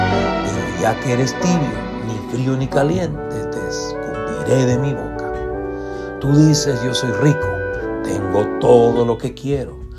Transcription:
0.00 0.54 F#1 loud
0.00 0.54 F#2 medium
0.00 0.57 F#2 medium
0.00 0.12 F#3 loud
0.00 0.57 A#3 medium
0.00 0.10 G4 medium
0.00 0.52 G4 medium
0.00 0.54 A#4 medium
0.00 0.11 F#5 loud
0.00 0.13 F#5 loud
0.00 0.14 F#5 loud
0.10 0.42 E3 medium
0.10 0.26 G3 medium
0.10 0.25 A#3 medium
0.10 0.57 E4 medium
0.10 0.57 G4 medium
0.10 0.53 E5 medium
0.10 0.54 E5 loud
0.10 0.42 E5 medium
0.53 2.89 B1 medium
0.53 3.17 B2 medium
0.53 2.89 B2 medium
0.53 1.81 D3 medium
0.53 2.93 F#4 medium
0.53 2.49 B4 medium
0.53 2.90 B4 medium
0.53 1.80 D5 medium
0.53 1.81 D5 medium
0.98 3.06 D4 medium
1.41 1.56 F#3 medium
1.41 2.25 F#3 medium
1.41 1.56 B3 medium
1.84 2.58 G3 soft
2.26 6.16 F#3 soft
2.71 2.87 F#3 medium
2.71 3.18 B3 soft
2.71 2.87 B3 medium
2.98 5.48 D3 soft
3.02 5.50 A3 soft
3.07 5.44 D4 soft
3.11 5.56 D3 medium
3.11 7.76 F#3 medium
3.11 7.76 D4 medium
3.11 5.48 F#4 soft
3.11 3.56 A4 medium
3.11 5.50 F#5 soft
3.16 3.58 A5 medium
3.55 3.96 B4 medium
3.55 3.97 B5 medium
3.94 4.36 C#5 medium
3.94 4.38 C#6 medium
4.34 4.77 B4 medium
4.34 4.78 B5 medium
4.75 5.18 A4 medium
4.75 5.17 A5 medium
5.16 5.56 F#4 medium
5.16 5.56 F#5 medium
5.36 7.75 G2 soft
5.40 7.67 G3 soft
5.45 7.80 D4 soft
5.50 7.82 F#4 soft
5.50 9.01 G5 soft
5.54 7.83 G2 medium
5.54 6.31 G4 medium
5.54 6.31 G5 medium
6.29 6.69 A4 medium
6.29 6.66 A5 medium
6.67 7.83 B4 medium
6.67 7.49 B5 medium
7.63 9.01 A2 medium
7.68 9.01 G3 soft
7.72 9.01 C#4 soft
7.77 9.01 A4 soft
7.77 8.22 E5 medium
7.81 9.01 A2 medium
7.81 9.01 G3 medium
7.81 9.01 C#4 medium
7.81 8.19 E4 medium
8.20 8.61 F#4 medium
8.20 8.62 F#5 medium
8.60 9.01 G4 medium
8.60 9.01 G5 medium

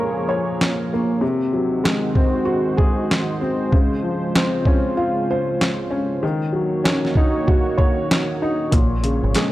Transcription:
0.00 0.59 A#2 medium
0.00 0.91 C#3 medium
0.00 1.20 F3 medium
0.00 1.23 G#3 medium
0.00 0.92 A#3 medium
0.00 1.20 A#3 medium
0.00 1.20 G#4 medium
0.00 1.22 A#4 medium
0.00 1.20 C#5 medium
0.29 1.22 C#5 medium
0.61 snare loud
0.61 clap medium
0.93 1.24 A#3 medium
1.21 3.09 C3 medium
1.21 3.70 D#3 medium
1.21 6.19 G#3 medium
1.21 3.70 F#4 medium
1.21 6.19 C5 medium
1.53 3.41 F#3 medium
1.84 3.72 G#3 medium
1.84 snare loud
1.84 clap medium
2.15 3.40 C4 medium
2.15 kick medium
2.45 3.71 F#4 medium
2.77 3.72 G#4 medium
2.77 kick medium
3.11 snare loud
3.11 clap medium
3.41 3.72 C4 medium
3.72 5.60 C#3 medium
3.72 6.20 C#3 medium
3.72 6.20 F4 medium
3.72 kick loud
4.03 5.91 F3 medium
4.35 6.22 C4 medium
4.35 snare loud
4.35 clap medium
4.65 5.89 C#4 medium
4.65 kick medium
4.97 6.22 F4 medium
5.31 6.23 C5 medium
5.61 snare loud
5.61 clap medium
5.91 6.22 C#4 medium
6.23 8.10 D#3 medium
6.23 8.70 D#3 medium
6.23 8.70 A#3 medium
6.23 8.70 F#4 medium
6.23 8.70 C#5 medium
6.53 8.41 F#3 medium
6.84 8.72 C#4 medium
6.84 snare loud
6.84 clap medium
7.05 snare soft
7.15 8.41 D#4 medium
7.15 kick medium
7.47 8.72 F#4 medium
7.47 kick medium
7.78 8.72 C#5 medium
7.78 kick medium
8.11 snare loud
8.11 clap medium
8.42 8.73 D#4 medium
8.72 9.19 A#1 loud
8.72 9.52 A#2 medium
8.72 9.52 F3 medium
8.72 9.52 A#3 medium
8.72 9.52 G#4 medium
8.72 9.52 C#5 medium
8.72 kick loud
8.72 closed hi-hat medium
9.04 9.52 C#3 medium
9.04 closed hi-hat medium
9.24 9.34 G#1 medium
9.35 9.52 G#3 medium
9.35 snare loud
9.35 clap medium
9.35 closed hi-hat medium

